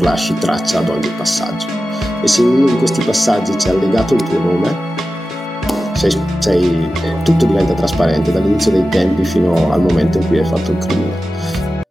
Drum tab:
HH |xxxxxx|xxxxxx|xxxxxx|xxxxxx|
SD |---r--|--rr--|---r--|--rr--|
BD |o-----|o----o|o----o|o----o|

HH |xxxxxx|xxxxxx|
SD |---r--|---r--|
BD |o-----|o----o|